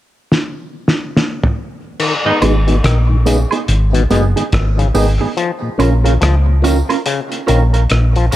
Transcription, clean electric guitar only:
2.42 B3 D#4 G#4
2.67 B3 D#4 G#4
3.26 B3 D#4 G#4
3.52 B3 D#4 G#4
4.11 B3 D#4 G#4
4.36 B3 D#4 G#4
4.95 B3 D#4 G#4
5.21 B3 D#4 G#4
5.79 C#4 F4 A#4
6.04 C#4 F4 A#4
6.64 C#4 F4 A#4
6.89 C#4 F4 A#4
7.47 C#4 F4 A#4
7.73 C#4 F4 A#4
8.32 C#4 F4

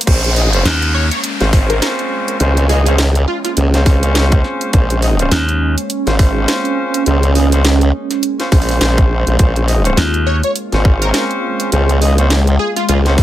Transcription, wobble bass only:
0.07 A#1
1.41 G#1
2.40 C#2
3.57 C#2
4.74 A#1
6.07 G#1
7.07 C#2
8.52 A#1
8.81 A#1
9.27 A#1
9.39 A#1
10.72 G#1
11.72 C#2
12.89 C#2

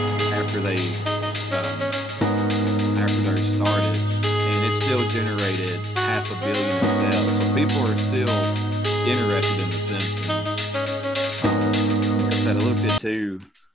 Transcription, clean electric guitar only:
Already playing: G#2 B3 D#4 F#4 A#4
2.21 G#2 B3 D#4 F#4 A#4
6.82 G#2 B3 D#4 F#4 A#4
11.44 G#2 B3 D#4 F#4 A#4

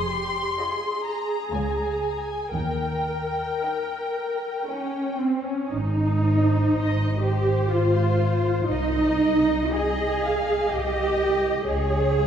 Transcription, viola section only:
0.09 G4
0.57 G#4
2.56 A#4
4.66 C#4
5.18 C4
5.45 C#4
5.72 D#4
7.21 G4
7.69 F4
8.68 D#4
9.73 G#4
10.70 G4
11.66 G#4

